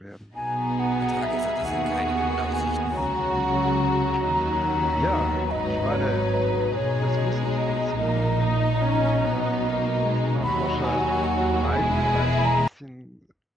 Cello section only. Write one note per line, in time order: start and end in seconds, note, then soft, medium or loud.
0.35 1.63 B2 soft
1.67 2.94 D#3 soft
2.97 4.23 C#3 soft
4.23 5.51 D#3 soft
5.52 6.75 G#2 soft
6.75 7.97 B2 soft
7.99 9.19 A#2 soft
9.21 10.44 B2 soft
10.44 11.63 D#2 soft
11.65 12.68 E2 soft